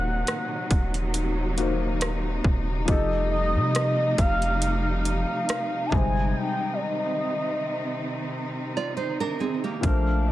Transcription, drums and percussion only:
0.27 cross-stick loud
0.27 closed hi-hat medium
0.71 kick medium
0.71 closed hi-hat medium
0.94 closed hi-hat soft
1.14 closed hi-hat medium
1.58 closed hi-hat medium
2.01 cross-stick loud
2.01 closed hi-hat medium
2.44 kick medium
2.88 kick loud
2.88 closed hi-hat medium
3.75 cross-stick loud
3.75 closed hi-hat medium
4.18 kick medium
4.18 closed hi-hat medium
4.42 closed hi-hat soft
4.62 closed hi-hat medium
5.05 closed hi-hat medium
5.49 cross-stick loud
5.49 closed hi-hat medium
5.92 kick medium
9.83 kick loud
9.83 closed hi-hat medium

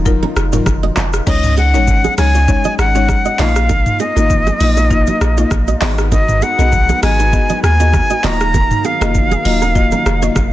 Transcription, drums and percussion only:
0.06 kick loud
0.06 shaker medium
0.23 high conga medium
0.36 cross-stick loud
0.36 shaker medium
0.53 mid tom medium
0.53 shaker medium
0.66 kick medium
0.66 cross-stick loud
0.66 high conga medium
0.66 low conga medium
0.66 shaker medium
0.97 clap medium
0.97 high conga medium
0.97 low conga medium
0.97 shaker medium
1.13 cross-stick medium
1.13 shaker medium
1.27 kick loud
1.27 crash loud
1.27 low conga medium
1.27 shaker medium
1.44 mid tom medium
1.44 shaker medium
1.57 shaker soft
1.74 shaker medium
1.87 kick loud
1.87 shaker medium
2.04 high conga medium
2.04 shaker soft
2.18 cross-stick loud
2.18 open hi-hat medium
2.18 high conga medium
2.18 shaker medium
2.35 shaker medium
2.48 kick loud
2.48 shaker medium
2.64 high conga medium
2.64 shaker medium
2.79 cross-stick loud
2.79 shaker medium
2.95 shaker medium
3.08 kick loud
3.08 cross-stick loud
3.08 high conga medium
3.08 low conga medium
3.08 shaker medium
3.25 shaker medium
3.39 clap medium
3.39 open hi-hat medium
3.39 high conga medium
3.39 low conga medium
3.56 cross-stick medium
3.56 shaker medium
3.69 kick loud
3.69 low conga medium
3.69 shaker medium
3.86 mid tom loud
3.86 shaker medium
3.99 shaker medium
4.17 shaker medium
4.30 kick medium
4.30 shaker medium
4.47 high conga medium
4.47 shaker soft
4.60 open hi-hat medium
4.60 high conga medium
4.60 shaker medium
4.77 shaker medium
4.91 kick loud
4.91 shaker medium
5.07 high conga medium
5.07 shaker medium
5.21 cross-stick loud
5.21 shaker medium
5.37 shaker medium
5.51 kick medium
5.51 cross-stick loud
5.51 high conga medium
5.51 low conga medium
5.51 shaker medium
5.67 shaker medium
5.82 clap medium
5.82 open hi-hat medium
5.82 high conga medium
5.82 low conga medium
5.98 cross-stick medium
5.98 shaker medium
6.12 kick loud
6.12 low conga medium
6.12 shaker medium
6.28 mid tom loud
6.28 shaker medium
6.42 shaker medium
6.59 shaker medium
6.72 kick loud
6.72 shaker medium
6.89 high conga medium
6.89 shaker medium
7.03 cross-stick loud
7.03 open hi-hat medium
7.03 high conga medium
7.03 shaker medium
7.19 shaker medium
7.33 kick loud
7.33 shaker medium
7.49 high conga medium
7.49 shaker medium
7.64 cross-stick loud
7.64 shaker medium
7.80 shaker medium
7.93 kick medium
7.93 cross-stick loud
7.93 high conga medium
7.93 low conga medium
7.93 shaker medium
8.10 shaker medium
8.24 clap medium
8.24 open hi-hat medium
8.24 high conga medium
8.24 low conga medium
8.41 cross-stick medium
8.41 shaker medium
8.54 kick loud
8.54 low conga medium
8.54 shaker medium
8.71 mid tom loud
8.71 shaker medium
8.84 shaker medium
9.02 cross-stick loud
9.02 shaker soft
9.15 kick loud
9.15 shaker medium
9.31 high conga medium
9.31 shaker soft
9.45 open hi-hat medium
9.45 high conga medium
9.62 shaker medium
9.75 kick loud
9.75 shaker medium
9.91 high conga medium
9.91 shaker medium
10.06 cross-stick loud
10.06 shaker medium
10.22 shaker medium
10.36 kick medium
10.36 cross-stick loud
10.36 high conga medium
10.36 low conga medium
10.36 shaker medium

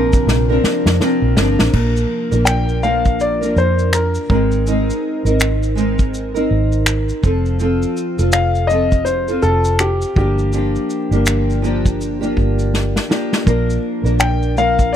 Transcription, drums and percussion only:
0.13 kick medium
0.13 shaker medium
0.28 snare medium
0.64 snare medium
0.86 snare medium
1.01 snare medium
1.37 snare loud
1.59 snare medium
1.73 kick loud
1.73 crash medium
1.97 shaker soft
2.32 shaker soft
2.46 finger snap medium
2.46 shaker medium
2.69 shaker soft
2.83 shaker soft
3.05 kick medium
3.05 shaker soft
3.20 shaker medium
3.43 shaker soft
3.57 shaker soft
3.79 shaker soft
3.93 finger snap medium
3.93 shaker medium
4.15 shaker soft
4.30 kick loud
4.51 shaker soft
4.67 shaker medium
4.90 shaker soft
5.26 shaker soft
5.40 finger snap loud
5.40 shaker medium
5.63 shaker soft
5.78 shaker soft
5.99 kick medium
5.99 shaker soft
6.14 shaker medium
6.36 shaker soft
6.72 shaker soft
6.86 finger snap medium
6.86 shaker medium
7.09 shaker medium
7.24 kick medium
7.24 shaker soft
7.46 shaker soft
7.60 shaker medium
7.82 shaker soft
7.97 shaker soft
8.19 shaker soft
8.32 finger snap loud
8.32 shaker medium
8.55 shaker soft
8.70 shaker soft
8.92 kick medium
8.92 shaker soft
9.06 shaker medium
9.28 shaker soft
9.42 shaker soft
9.64 shaker soft
9.79 finger snap medium
9.79 shaker medium
10.02 shaker medium
10.16 kick medium
10.39 shaker soft
10.53 shaker medium
10.76 shaker soft
10.90 shaker soft
11.12 shaker soft
11.26 finger snap loud
11.26 shaker medium
11.50 shaker soft
11.64 shaker soft
11.86 kick medium
11.86 shaker soft
12.01 shaker medium
12.23 shaker soft
12.37 kick medium
12.59 shaker soft
12.74 snare soft
12.96 snare medium
13.11 snare medium
13.33 snare medium
13.47 kick loud
13.47 shaker medium
13.70 shaker soft
14.06 shaker soft
14.19 finger snap loud
14.19 shaker medium
14.43 shaker soft
14.57 shaker soft
14.79 kick medium
14.79 shaker soft

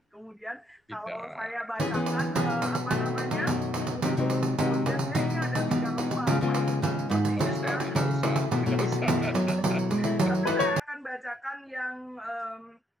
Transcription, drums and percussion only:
1.80 pandeiro medium
1.94 pandeiro soft
2.06 pandeiro medium
2.19 pandeiro medium
2.36 pandeiro medium
2.50 pandeiro soft
2.62 pandeiro medium
2.75 pandeiro medium
2.91 pandeiro medium
3.06 pandeiro soft
3.18 pandeiro medium
3.31 pandeiro medium
3.47 pandeiro medium
3.62 pandeiro soft
3.74 pandeiro medium
3.87 pandeiro medium
4.02 pandeiro medium
4.18 pandeiro soft
4.30 pandeiro medium
4.43 pandeiro medium
4.59 pandeiro medium
4.74 pandeiro soft
4.86 pandeiro medium
4.99 pandeiro medium
5.15 pandeiro medium
5.30 pandeiro soft
5.42 pandeiro medium
5.55 pandeiro medium
5.71 pandeiro medium
5.85 pandeiro soft
5.98 pandeiro medium
6.11 pandeiro medium
6.27 pandeiro medium
6.42 pandeiro soft
6.54 pandeiro medium
6.68 pandeiro medium
6.83 pandeiro medium
6.99 pandeiro soft
7.11 pandeiro medium
7.25 pandeiro medium
7.41 pandeiro medium
7.55 pandeiro soft
7.67 pandeiro medium
7.80 pandeiro medium
7.96 pandeiro medium
8.11 pandeiro soft
8.23 pandeiro medium
8.36 pandeiro medium
8.52 pandeiro medium
8.66 pandeiro soft
8.79 pandeiro medium
8.92 pandeiro medium
9.08 pandeiro medium
9.22 pandeiro soft
9.35 pandeiro medium
9.48 pandeiro medium
9.64 pandeiro medium
9.79 pandeiro soft
9.91 pandeiro medium
10.04 pandeiro medium
10.19 pandeiro medium
10.35 pandeiro soft
10.47 pandeiro medium
10.60 pandeiro medium
10.76 pandeiro medium

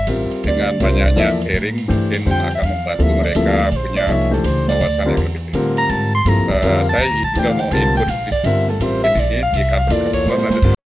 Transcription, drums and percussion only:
0.07 hi-hat pedal medium
0.07 ride medium
0.31 ride soft
0.44 ride medium
0.80 snare soft
0.80 ride medium
1.04 kick medium
1.18 hi-hat pedal medium
1.18 ride medium
1.41 ride soft
1.54 ride medium
1.78 ride soft
1.90 ride medium
2.14 ride medium
2.27 hi-hat pedal medium
2.51 ride soft
2.63 ride medium
3.00 ride medium
3.35 hi-hat pedal medium
3.35 ride medium
3.59 ride soft
3.72 ride medium
3.95 snare soft
4.07 ride medium
4.20 snare soft
4.33 snare soft
4.44 hi-hat pedal medium
4.44 ride medium
4.68 snare medium
4.81 ride medium
5.17 ride medium
5.53 hi-hat pedal soft
5.53 ride medium
5.77 ride soft
5.89 ride medium
6.26 snare soft
6.26 ride medium
6.49 kick medium
6.62 hi-hat pedal medium
6.62 ride medium
6.98 ride medium
7.35 ride medium
7.59 ride soft
7.71 ride medium
7.95 snare soft
8.08 snare soft
8.08 hi-hat pedal medium
8.08 ride medium
8.31 kick medium
8.31 ride soft
8.44 ride medium
8.68 snare soft
8.80 hi-hat pedal medium
8.80 ride medium
9.04 ride soft
9.17 ride medium
9.54 ride medium
9.90 hi-hat pedal medium
9.90 ride medium
10.13 kick soft
10.13 ride medium
10.27 snare soft
10.38 snare medium
10.50 snare medium
10.62 kick medium
10.62 crash medium

